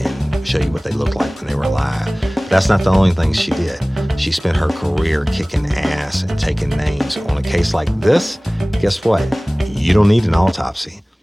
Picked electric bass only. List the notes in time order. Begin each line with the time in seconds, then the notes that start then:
0.06 muted picked electric bass stroke
0.21 D2
0.49 C2
0.63 E2
0.91 A2
1.49 D2
1.64 G#1
1.79 A1
2.65 C2
2.95 A1
3.24 A2
3.81 C2
3.96 C#2
4.11 D2
4.55 E2
4.69 muted picked electric bass stroke
4.83 F#2
5.13 D2
5.28 F#2
5.57 D3
6.14 F#2
6.29 G#1
6.43 A1
7.29 C2
7.59 A1
7.88 A2
8.46 A1
8.60 G#1
8.74 A1
9.19 C2
9.33 muted picked electric bass stroke
9.47 D2
9.76 C2
9.90 E2
10.19 A2